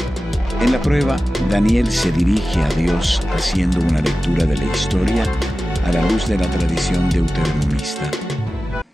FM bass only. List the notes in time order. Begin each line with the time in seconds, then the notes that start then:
Already playing: B1
0.84 B1
1.35 E1
2.20 B1
3.55 C2
4.06 F#1
4.91 C2
5.25 C2
6.26 C2
6.77 F#1
7.62 C2